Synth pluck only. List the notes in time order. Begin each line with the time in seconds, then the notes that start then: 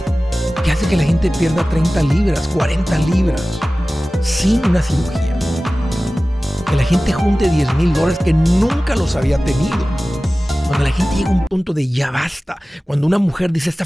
Already playing: C#5
0.32 C5
0.58 C5
0.83 C#5
2.10 F5
2.61 D5
3.12 C5
4.13 B4
5.15 E5
6.68 D5
6.94 F5
7.19 G5
7.44 F5
7.95 C#5
10.49 F5
11.00 A5
11.25 G5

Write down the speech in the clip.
que hace que la gente pierda 30 libras, 40 libras, sin una cirugía. Que la gente junte 10 mil dólares que nunca los había tenido. Cuando la gente llega a un punto de ya basta, cuando una mujer dice, esta